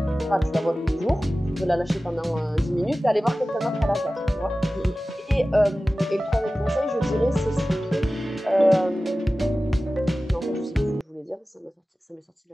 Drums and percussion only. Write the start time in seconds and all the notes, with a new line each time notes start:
0.20 closed hi-hat
0.42 kick
0.54 snare, closed hi-hat
0.88 kick, closed hi-hat
1.09 kick
1.22 closed hi-hat
1.56 closed hi-hat
1.90 snare, closed hi-hat
2.24 closed hi-hat
2.58 kick, closed hi-hat
2.92 closed hi-hat
3.27 snare, closed hi-hat
3.61 closed hi-hat
3.82 kick
3.95 closed hi-hat
4.28 kick, closed hi-hat
4.63 snare, closed hi-hat
4.84 kick, closed hi-hat
4.97 open hi-hat
5.31 kick, closed hi-hat
5.65 closed hi-hat
5.87 kick
6.00 snare, closed hi-hat
6.33 kick, closed hi-hat
6.68 snare
7.02 snare
7.36 snare
7.58 snare
7.70 snare
7.91 snare
8.03 kick, crash
8.37 closed hi-hat
8.72 snare, closed hi-hat
9.06 closed hi-hat
9.27 kick
9.40 closed hi-hat
9.73 kick, closed hi-hat
10.07 snare, closed hi-hat
10.29 kick, closed hi-hat
10.42 closed hi-hat
10.76 kick, closed hi-hat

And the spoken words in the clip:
ça va, tu la vois tous les jours, tu peux la lâcher pendant euh, 10 minutes et aller voir quelqu'un d'autre à la place, tu vois. Mmh. Et, euh, et, le troisième conseil, je dirais, c'est surtout euh, non, en fait, je sais plus ce que je voulais dire, ça m'est sorti, de